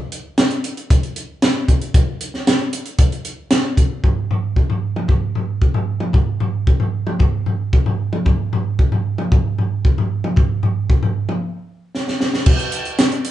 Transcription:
0.12 closed hi-hat
0.38 snare, closed hi-hat
0.51 closed hi-hat
0.64 closed hi-hat
0.77 closed hi-hat
0.90 kick, closed hi-hat
1.03 closed hi-hat
1.16 closed hi-hat
1.42 snare, closed hi-hat
1.68 kick, closed hi-hat
1.81 closed hi-hat
1.94 kick, closed hi-hat
2.21 closed hi-hat
2.34 snare
2.47 snare, closed hi-hat
2.73 closed hi-hat
2.86 closed hi-hat
2.99 kick, closed hi-hat
3.12 closed hi-hat
3.25 closed hi-hat
3.51 snare, closed hi-hat
3.77 kick, closed hi-hat
4.04 kick, floor tom
4.31 floor tom
4.56 kick
4.70 floor tom
4.96 mid tom
5.08 kick, floor tom
5.35 floor tom
5.62 kick
5.74 floor tom
6.00 mid tom
6.13 kick, floor tom
6.40 floor tom
6.67 kick
6.80 floor tom
7.07 mid tom
7.19 kick, floor tom
7.46 floor tom
7.73 kick
7.86 floor tom
8.13 mid tom
8.26 kick, floor tom
8.53 floor tom
8.79 kick
8.92 floor tom
9.18 mid tom
9.32 kick, floor tom
9.58 floor tom
9.85 kick
9.98 floor tom
10.24 mid tom
10.36 kick, floor tom
10.63 floor tom
10.90 kick
11.03 floor tom
11.29 mid tom
11.95 snare
12.08 snare
12.21 snare
12.34 snare
12.46 kick, crash
12.59 closed hi-hat
12.72 closed hi-hat
12.85 closed hi-hat
12.99 snare, closed hi-hat
13.12 closed hi-hat
13.25 closed hi-hat

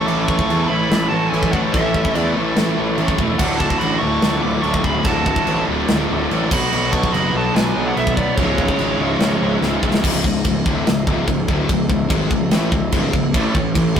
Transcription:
Already playing: A2 E3 A3 C#4 E4 A4
0.07 A1 A2 E3 A3 A4 D6, china
0.27 A2 E3 A3 A4 C#6, kick
0.39 kick
0.49 E2 A2 E3 A3, china
0.68 A1 A2 E3 A3 E4 B5
0.90 A1 A2 E3 A3, snare, china
1.08 A1 F#4 A5
1.13 A2 E3 A3
1.29 A1 A2 E4 G#5
1.33 E3 A3, china
1.43 kick
1.52 A1 A2 E3 A3 C#4 D4 E4 A4 F#5, kick
1.73 A1 A2 E3 A3 C#4 E5, kick, china
1.94 A2 E3 A3, kick
2.05 kick
2.15 E2 A2 E3 A3 B3 D5, china
2.36 A1 A2 E3 A3
2.56 A1 A2 E3 A3, snare, china
2.76 A1 A2 E3 A3
2.98 A1 A2 E3 A3, china
3.08 kick
3.18 E1 A2 E3 A3, kick
3.39 D1 D2 A2 D3 F#3 D4 F#4 F#5, kick, china, crash
3.59 D2 A2 D3 F#4 A5, kick
3.70 kick
3.79 A1 D2 A2 F#4 B5, china
3.83 D3
3.98 A4 C#6
4.03 D1 D2 A2 D3
4.22 D1 D2 A2 D3, snare, china
4.40 D1 D2 B4 D6
4.45 A2 D3
4.62 D1 D2 A2 D3 A4 C#6, china
4.74 kick
4.83 D1 D2 A2 D3 G#4 B5, kick
5.04 D1 D2 A2 D3 F#4 A5, kick, china
5.09 F#3 F#4
5.26 D2 A2 D3, kick
5.36 kick
5.47 A1 D2 A2 D3, china
5.68 D1 D2 A2 D3
5.88 D1 D2 A2 D3, snare, china
6.10 D1 D2 A2 D3
6.31 A1 D2 A2 D3, china
6.51 B1 B2 F#3 B3 D4 F#4 B4 B5, kick, crash
6.73 B1 B2 F#3 B3, china
6.91 B2 F#3 B3 A4 C#6, kick
7.04 kick
7.11 F#1 B2 F#3 F#4 B5, china
7.16 B3
7.32 B1 F#4
7.36 B2 F#3 B3 A5
7.51 D4
7.55 B1 B2 F#3 B3 G#5, snare, china
7.75 B1 B2 F#3 B3
7.82 D4
7.88 F#5
7.94 B1 B2 F#3 B3 E5, china
7.98 B3
8.07 kick
8.15 B1 F#3 B3 D5, kick
8.19 B2 B3
8.35 C#1 C#2 G#3 C#5, kick, china
8.40 G#2 C#3 G#3 E4
8.58 C#2 G#2 C#3, kick
8.68 kick
8.79 G#1 C#2 G#2 C#3, china
8.98 C#1 C#2
9.03 G#2 C#3
9.19 C#1 C#2 G#2 C#3, snare, china
9.40 C#1 C#2 G#2 C#3
9.61 C#1 C#2 G#2 C#3, snare
9.82 C#1 C#2 G#2 C#3, kick
9.94 snare
10.03 C#1 C#2 G#2 C#3, kick, crash
10.23 C#1 C#2 G#2, kick
10.44 C#1 C#2 G#2, kick, crash
10.66 D1 D2 A2 D3, kick
10.87 C#1 C#2 G#2, snare, crash
11.06 C#1 C#2 G#2 C#3, kick
11.28 C#1 C#2 G#2, kick, crash
11.48 D1 D2 A2 D3, kick
11.69 C#1 C#2 G#2, kick, crash
11.89 C#1 C#2 G#2, kick
12.08 G#1 G#2 D#3 G#3, kick, crash
12.31 C#1 C#2 G#2, kick
12.51 A1 A2 E3 A3, snare, crash
12.72 C#1 C#2 G#2, kick
12.92 C#1 C#2 G#2 C#3, kick, crash
13.13 C#1 C#2 G#2, kick
13.33 A1 A2 E3 A3, kick, crash
13.53 A1 A2 E3, kick
13.74 A1 A2 E3, kick, crash
13.94 A2 E3 A3

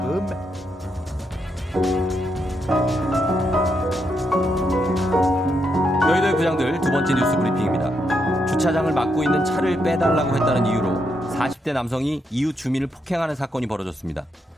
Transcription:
Already playing: F#2 F#3 F#4 B4 D#5
1.74 F#2 F#3 F#4 A#4
2.68 B1 D#5 B5 D#6
3.01 F#2
3.12 E5 E6
3.29 F#3
3.53 F#4 D#5 B5 D#6
3.83 B4
4.09 F#4
4.32 F#3 C#5 C#6
4.62 F#2
4.72 B4 B5
4.88 F#3
5.12 F#2 A#4 F#5 A#5
5.45 C#3
5.64 B5
5.74 F#3 A#5
5.85 G#5
5.94 A#5
6.02 E4 F#5 C#6 F#6
6.33 A#4
6.57 E4
6.82 F#3 G#6
6.95 F#6
7.04 E6
7.09 C#3
7.13 F#6
7.20 D#5 B5 D#6
7.37 F#3
7.67 B1
7.98 F#2
8.10 G#5 D#6 G#6
8.27 F#3
8.52 D#4
8.79 F#4
9.04 D#4
9.26 F#3 F#5 D#6 F#6
9.55 F#2
9.80 F#3
10.03 A#1 E5 E6
10.31 A#2
10.40 D#5 D#6
10.55 F#3
10.80 C#4
11.06 F#4
11.31 C#4

